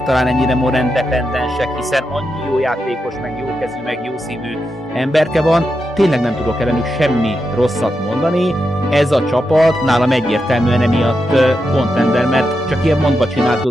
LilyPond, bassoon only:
\new Staff \with { instrumentName = "Bassoon" } { \clef bass \time 3/4 \key d \major \tempo 4 = 171 fis2. | fis2. | g2 r4 | fis2. |
e2~ e8 r8 | fis2 fis4 | fis4 fis2 | d2.~ |
d2. | e2 e4 | e4 e4 e4 | fis2.~ |
fis4 r4 fis4 | }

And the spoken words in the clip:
talán ennyire Morent dependensek, hiszen annyi jó játékos, meg jó kezű, meg jó szívű emberke van, tényleg nem tudok ellenük semmi rosszat mondani, ez a csapat nálam egyértelműen emiatt contender, mert csak ilyen mondva csináltó